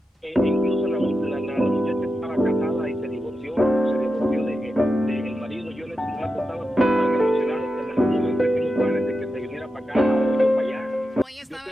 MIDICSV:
0, 0, Header, 1, 3, 480
1, 0, Start_track
1, 0, Key_signature, 1, "minor"
1, 0, Tempo, 800000
1, 221, Time_signature, 4, 2, 24, 8
1, 6732, End_track
2, 0, Start_track
2, 0, Title_t, "Felt piano"
2, 0, Program_c, 0, 0
2, 4317, Note_on_c, 0, 69, 75
2, 4667, Note_off_c, 0, 69, 0
2, 5037, Note_on_c, 0, 71, 76
2, 5246, Note_off_c, 0, 71, 0
2, 5279, Note_on_c, 0, 71, 74
2, 5487, Note_off_c, 0, 71, 0
2, 6237, Note_on_c, 0, 72, 72
2, 6587, Note_off_c, 0, 72, 0
2, 6732, End_track
3, 0, Start_track
3, 0, Title_t, "Upright piano"
3, 0, Program_c, 1, 0
3, 214, Note_on_c, 1, 55, 108
3, 219, Note_on_c, 1, 59, 92
3, 225, Note_on_c, 1, 62, 90
3, 231, Note_on_c, 1, 64, 98
3, 236, Note_on_c, 1, 71, 103
3, 321, Control_c, 1, 64, 127
3, 444, Note_off_c, 1, 55, 0
3, 447, Note_off_c, 1, 59, 0
3, 450, Note_off_c, 1, 62, 0
3, 453, Note_off_c, 1, 64, 0
3, 455, Note_off_c, 1, 71, 0
3, 595, Note_on_c, 1, 55, 74
3, 602, Note_on_c, 1, 59, 55
3, 607, Note_on_c, 1, 62, 59
3, 612, Note_on_c, 1, 64, 65
3, 618, Note_on_c, 1, 71, 67
3, 819, Note_off_c, 1, 55, 0
3, 823, Note_off_c, 1, 59, 0
3, 825, Note_off_c, 1, 62, 0
3, 828, Note_off_c, 1, 64, 0
3, 830, Note_off_c, 1, 71, 0
3, 942, Note_on_c, 1, 55, 79
3, 947, Note_on_c, 1, 59, 71
3, 951, Note_on_c, 1, 62, 66
3, 957, Note_on_c, 1, 64, 65
3, 962, Note_on_c, 1, 71, 89
3, 1249, Note_off_c, 1, 55, 0
3, 1252, Note_off_c, 1, 59, 0
3, 1254, Note_off_c, 1, 62, 0
3, 1257, Note_off_c, 1, 64, 0
3, 1260, Note_off_c, 1, 71, 0
3, 1420, Note_on_c, 1, 55, 76
3, 1425, Note_on_c, 1, 59, 64
3, 1430, Note_on_c, 1, 62, 58
3, 1435, Note_on_c, 1, 64, 62
3, 1440, Note_on_c, 1, 69, 77
3, 1873, Note_off_c, 1, 55, 0
3, 1876, Note_off_c, 1, 59, 0
3, 1878, Note_off_c, 1, 62, 0
3, 1881, Note_off_c, 1, 64, 0
3, 1883, Note_off_c, 1, 69, 0
3, 2141, Note_on_c, 1, 57, 97
3, 2147, Note_on_c, 1, 60, 97
3, 2150, Control_c, 1, 64, 0
3, 2153, Note_on_c, 1, 62, 98
3, 2157, Note_on_c, 1, 66, 95
3, 2162, Note_on_c, 1, 72, 110
3, 2268, Control_c, 1, 64, 127
3, 2368, Note_off_c, 1, 57, 0
3, 2370, Note_off_c, 1, 60, 0
3, 2374, Note_off_c, 1, 62, 0
3, 2376, Note_off_c, 1, 66, 0
3, 2378, Note_off_c, 1, 72, 0
3, 2516, Note_on_c, 1, 57, 67
3, 2520, Note_on_c, 1, 60, 61
3, 2525, Note_on_c, 1, 62, 67
3, 2531, Note_on_c, 1, 66, 65
3, 2536, Note_on_c, 1, 72, 76
3, 2740, Note_off_c, 1, 57, 0
3, 2742, Note_off_c, 1, 60, 0
3, 2744, Note_off_c, 1, 62, 0
3, 2747, Note_off_c, 1, 66, 0
3, 2749, Note_off_c, 1, 72, 0
3, 2856, Note_on_c, 1, 57, 88
3, 2861, Note_on_c, 1, 60, 66
3, 2867, Note_on_c, 1, 62, 84
3, 2872, Note_on_c, 1, 66, 72
3, 2878, Note_on_c, 1, 74, 90
3, 3167, Note_off_c, 1, 57, 0
3, 3169, Note_off_c, 1, 60, 0
3, 3172, Note_off_c, 1, 62, 0
3, 3175, Note_off_c, 1, 66, 0
3, 3177, Note_off_c, 1, 74, 0
3, 3586, Note_on_c, 1, 78, 60
3, 3586, Note_on_c, 1, 81, 61
3, 3714, Note_off_c, 1, 81, 0
3, 3717, Note_off_c, 1, 78, 0
3, 3733, Note_on_c, 1, 76, 55
3, 3733, Note_on_c, 1, 78, 53
3, 3822, Note_off_c, 1, 76, 0
3, 3829, Note_on_c, 1, 74, 63
3, 3958, Note_off_c, 1, 74, 0
3, 3975, Note_on_c, 1, 72, 51
3, 4044, Note_off_c, 1, 78, 0
3, 4062, Note_on_c, 1, 55, 102
3, 4069, Control_c, 1, 64, 0
3, 4069, Note_on_c, 1, 59, 88
3, 4074, Note_on_c, 1, 62, 93
3, 4078, Note_on_c, 1, 64, 100
3, 4084, Note_on_c, 1, 71, 127
3, 4162, Control_c, 1, 64, 127
3, 4196, Note_off_c, 1, 72, 0
3, 4514, Note_off_c, 1, 55, 0
3, 4518, Note_off_c, 1, 59, 0
3, 4520, Note_off_c, 1, 62, 0
3, 4522, Note_off_c, 1, 64, 0
3, 4525, Note_off_c, 1, 71, 0
3, 4781, Note_on_c, 1, 55, 81
3, 4785, Note_on_c, 1, 59, 78
3, 4790, Note_on_c, 1, 62, 75
3, 4796, Note_on_c, 1, 64, 80
3, 4801, Note_on_c, 1, 66, 91
3, 5089, Note_off_c, 1, 55, 0
3, 5091, Note_off_c, 1, 59, 0
3, 5094, Note_off_c, 1, 62, 0
3, 5097, Note_off_c, 1, 64, 0
3, 5099, Note_off_c, 1, 66, 0
3, 5254, Note_on_c, 1, 55, 64
3, 5259, Note_on_c, 1, 59, 55
3, 5265, Note_on_c, 1, 62, 58
3, 5270, Note_on_c, 1, 64, 54
3, 5275, Note_on_c, 1, 71, 65
3, 5710, Note_off_c, 1, 55, 0
3, 5713, Note_off_c, 1, 59, 0
3, 5716, Note_off_c, 1, 62, 0
3, 5718, Note_off_c, 1, 64, 0
3, 5721, Note_off_c, 1, 71, 0
3, 5970, Note_on_c, 1, 57, 106
3, 5976, Note_on_c, 1, 60, 99
3, 5980, Note_on_c, 1, 62, 103
3, 5986, Note_on_c, 1, 66, 97
3, 5989, Control_c, 1, 64, 0
3, 5991, Note_on_c, 1, 72, 112
3, 6094, Control_c, 1, 64, 127
3, 6428, Note_off_c, 1, 57, 0
3, 6431, Note_off_c, 1, 60, 0
3, 6434, Note_off_c, 1, 62, 0
3, 6436, Note_off_c, 1, 66, 0
3, 6439, Note_off_c, 1, 72, 0
3, 6697, Note_on_c, 1, 57, 88
3, 6701, Note_on_c, 1, 60, 80
3, 6707, Note_on_c, 1, 62, 84
3, 6712, Note_on_c, 1, 66, 81
3, 6732, Note_off_c, 1, 57, 0
3, 6732, Note_off_c, 1, 60, 0
3, 6732, Note_off_c, 1, 62, 0
3, 6732, Note_off_c, 1, 66, 0
3, 6732, End_track
0, 0, End_of_file